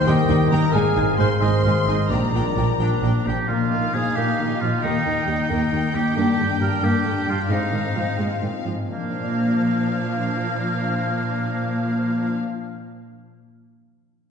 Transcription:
Already playing: harp D#3 A#4
0.06 double bass section D#2, cello section D#3, trombone section D#3 G3, viola section A#3 D#4, french horn section A#3 A#4, trumpet G4, harp G4, oboe D#5, violin section G5
0.28 double bass section D#2, cello section D#3, viola section A#3 D#4, harp D#4, violin section G5
0.51 double bass section D#2, cello section D#3, viola section A#3 D#4, harp G4, trumpet A#4, violin section G5 A#5
0.73 double bass section G#1, cello section G#2, harp G#2, trombone section D#3 G#3, viola section G#3 D#4, french horn section C4 G#4, trumpet G#4, oboe F5, violin section G#5
0.95 double bass section G#1, cello section G#2, viola section G#3 D#4, harp D#4, violin section G#5
1.18 double bass section G#1, cello section G#2, viola section G#3 D#4, harp G#4, trumpet C5, violin section G#5 C6
1.41 double bass section G#1, cello section G#2, trombone section D#3 G#3, viola section G#3 D#4, french horn section C4 G#4, harp D#4, trumpet C5, oboe D#5, violin section G#5 C6
1.64 double bass section G#1, cello section G#2, viola section G#3 D#4, harp G#3, oboe F5, violin section G#5
1.87 double bass section G#1, cello section G#2, viola section G#3 D#4, harp D#4, oboe D#5, violin section G#5
2.09 double bass section A#1, cello section A#2, harp A#2, trombone section F3 G3, viola section F3 D4, french horn section D4 A#4, trumpet A#4, oboe D5, violin section G5 A#5
2.33 double bass section A#1, cello section A#2, viola section F3 D4, harp D4, violin section G5
2.56 double bass section A#1, cello section A#2, viola section F3 D4, harp G4, violin section G5
2.79 double bass section A#1, cello section A#2, viola section F3 D4, oboe D4, harp D4, violin section G5
3.02 double bass section A#1, cello section A#2, viola section F3 D4, harp F3, violin section G5
3.24 double bass section A#1, cello section A#2, viola section F3 D4, harp D4, oboe G4
3.29 violin section G5
3.48 cello section A#2, harp A#2, viola section A#3, violin section D#4 F5, oboe F4
3.70 cello section A#2, viola section D#3, harp D#4
3.94 cello section A#2, viola section F3, harp A#3, oboe G#4
4.16 cello section A#2, viola section A#3, harp F4, oboe G4
4.39 cello section A#2, viola section D#3, harp D#4
4.61 cello section A#2, viola section F3, harp A#3, oboe F4
4.83 cello section D#2, harp D#3, viola section A#3, oboe D#4, violin section G5
5.06 cello section D#2, viola section D#3, harp G4
5.27 cello section D#2, viola section G3, harp D#4
5.49 cello section D#2, viola section A#3, oboe D#4, harp A#4
5.71 cello section D#2, viola section D#3, harp G4
5.93 cello section D#2, viola section G3, harp D#4, oboe G4
6.15 cello section G2, harp G2, viola section A#3, violin section D4, oboe G4
6.38 cello section G2, viola section D3, harp D4
6.60 cello section G2, viola section G3, harp A#3, oboe A#4
6.82 cello section G2, viola section A#3, harp G4, oboe G4
7.05 cello section G2, viola section D3, harp D4
7.27 cello section G2, viola section G3, harp A#3, oboe F4
7.49 cello section G#2, harp G#2, viola section G#3, violin section C4 F5, oboe D#4
7.72 cello section G#2, viola section D#3, harp C4
7.95 cello section G#2, viola section F3, harp G#3
8.18 cello section G#2, viola section G#3, harp F4
8.41 cello section G#2, viola section D#3, harp C4
8.64 cello section G#2, viola section F3, harp G#3
8.87 cello section A#2, harp A#2, viola section F3, oboe A#3, violin section D4 F5
8.96 harp F3
9.03 harp A#3
9.10 harp D4
9.17 harp F4
9.24 harp D5

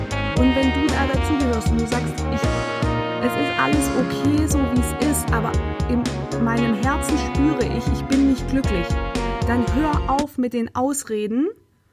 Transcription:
Already playing: grand piano G#2 C4 D#4 G#4 D#5, analog synth pad D#3 G#3 C4
0.11 analog synth bass G#1, french horn C#4, closed hi-hat
0.36 analog synth bass D#2, grand piano D#3 A#3 D#4 F#4 D#5, analog synth pad A#3 F#4, french horn D#4, kick, closed hi-hat, cowbell
0.62 analog synth bass D#2, closed hi-hat, cowbell
0.87 analog synth bass D#2, french horn C4, snare, closed hi-hat, tambourine, cowbell
1.14 analog synth bass F2, french horn A#3, kick, closed hi-hat, cowbell
1.40 analog synth bass D#2, closed hi-hat, cowbell
1.53 closed hi-hat
1.66 analog synth bass D#2, kick, closed hi-hat
1.79 closed hi-hat
1.92 analog synth bass D#2, snare, closed hi-hat, tambourine, cowbell
2.18 analog synth bass D#2, french horn C#4, closed hi-hat
2.42 analog synth bass A#1, grand piano A#2 A#3 D#4 F4 D#5, analog synth pad F3 D#4, analog polysynth D#4 F4 A#4, kick, snare, crash
2.81 analog synth bass A#1, grand piano A#2 A#3 D#4 F4 D#5, analog polysynth D#4 F4 A#4, french horn D#4, kick, snare
3.22 french horn F4
3.47 analog synth pad C#3 G#3 F4
3.72 analog synth bass C#2, grand piano C#3 G#3 C#4 F4 C#5, kick, snare, crash
3.99 high tom
4.12 mid tom
4.25 mid tom
4.38 floor tom
4.49 analog synth bass D#2, grand piano D#3 A#3 D#4 F#4 C#5, analog synth pad D#3 C#4 F#4, french horn C#4, kick, closed hi-hat
4.76 analog synth bass D#2, french horn C#4, kick, closed hi-hat
5.02 analog synth bass D#2, french horn A#3, analog polysynth D#4 F#4 A#4, snare, closed hi-hat
5.28 analog synth bass D#3, french horn G#3, analog polysynth D#4 F#4 A#4, kick, closed hi-hat
5.54 analog synth bass D#2, kick, closed hi-hat
5.80 analog synth bass D#2, kick, closed hi-hat
5.95 french horn A#3
6.05 analog synth bass C#2, french horn G#3, snare, closed hi-hat
6.14 french horn F#3
6.22 french horn G#3
6.30 analog synth bass C#2, analog synth pad C#3 B3 F4, grand piano C#3 B3 F4 G#4 C#5, closed hi-hat
6.57 french horn C#4, closed hi-hat
6.83 analog synth bass C#2, french horn C#4, kick, closed hi-hat
7.09 analog synth bass C#2, french horn B3, analog polysynth C#4 F4 G#4, snare, closed hi-hat
7.35 analog synth bass C#3, analog polysynth C#4 F4 G#4, kick, closed hi-hat
7.61 analog synth bass C#2, french horn B3, closed hi-hat
7.87 analog synth bass C#2, kick, closed hi-hat
8.12 analog synth bass C#2, snare, closed hi-hat
8.38 analog synth bass F1, closed hi-hat
8.63 analog synth bass F#1, analog synth pad F3 A#4, grand piano A#3 F4 A#4 C#5, french horn C#4, kick, closed hi-hat
8.90 analog synth bass F#1, french horn C#4, kick, closed hi-hat
9.15 analog synth bass F#1, french horn A#3, analog polysynth A#3 F#4 A#4, snare, closed hi-hat
9.42 analog synth bass F#2, french horn F3, analog polysynth A#3 F#4 A#4, kick, closed hi-hat
9.67 analog synth bass F#1, kick, closed hi-hat
9.93 analog synth bass F#1, kick, closed hi-hat
10.19 analog synth bass F1, snare, closed hi-hat

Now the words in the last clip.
Und wenn du da dazugehörst und du sagst, ich, es ist alles okay, so wie es ist, aber in meinem Herzen spüre ich, ich bin nicht glücklich, dann hör auf mit den Ausreden